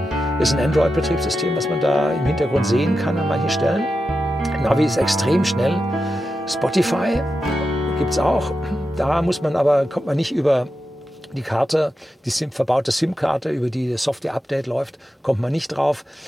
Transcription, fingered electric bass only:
0.11 D2
2.25 D2
2.55 G2
4.08 D2
4.70 A#2
5.01 G2
7.15 D2
7.45 D2

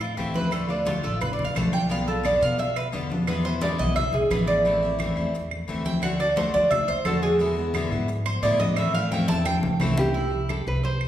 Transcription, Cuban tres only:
0.01 F4
0.17 G4
0.35 B4
0.52 A4
0.70 D4
0.87 F4
1.04 A4
1.21 B4
1.33 D5
1.45 F5
1.56 A5
1.73 G5
1.91 F5
2.08 A4
2.25 D5
2.42 F5
2.59 E5
2.77 B4
3.28 B4
3.45 C5
3.62 D5
3.79 D#5
3.96 E5
4.14 G#4
4.31 B4
4.47 D5
5.86 G5
6.03 F#5
6.20 D5
6.37 C5
6.54 D5
6.71 E5
6.88 C5
7.05 A4
7.23 G#4
8.26 C5
8.43 D5
8.60 D#5
8.77 E5
8.95 F5
9.12 G5
9.28 A5
9.45 G5
10.14 E4
10.49 G4
10.83 C5

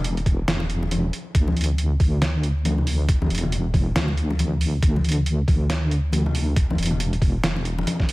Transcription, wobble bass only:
Already playing: E1
0.48 E1
1.35 D2
2.00 D2
3.30 E1
3.96 D2
4.83 D2
5.48 D2
6.78 E1
7.43 E1

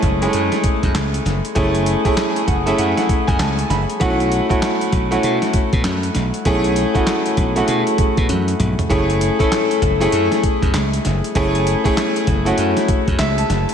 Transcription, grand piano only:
Already playing: G#3 A3 C#4 E4 G#4
0.21 G#3 C#4 E4 G#4
0.28 A3
1.55 A3 C#4 E4 G#4
2.05 A3 C#4 E4 G#4
2.48 F#5
2.66 A3 C#4 E4 G#4 E5
2.78 F#5
2.97 F#5
3.27 G#5
3.39 A5
3.70 B5
4.00 A3 C#4 E4 F#4
4.49 A3 C#4 E4 F#4
5.11 A3 C#4 E4 F#4
6.46 A3 C#4 E4 G#4
6.94 A3 C#4 E4 F#4
7.56 A3 C#4 E4 F#4
8.89 A3 C#4 E4 G#4
9.39 A3 C#4 E4 A4
10.00 A3 C#4 E4 G#4
11.35 A3 C#4 E4 G#4
11.84 A3 C#4 E4 G#4
12.45 A3 C#4 E4 F#4
13.19 E5
13.38 A5

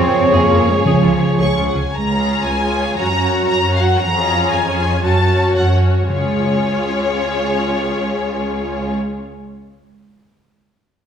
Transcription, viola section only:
0.32 G#4
0.50 F4
0.67 C#4
0.86 G#4
1.03 F4
1.39 G#4
1.57 F4
1.75 C#4
2.11 C#4 F4
2.63 C#4 F4
2.97 C#4 F#4
3.14 C#4 F#4
3.65 C#4 F#4
4.16 C#4 F4
4.68 C#4 F4
5.03 C#4 F#4
5.21 C#4 F#4
5.74 C#4 F#4
6.10 C#4 F4

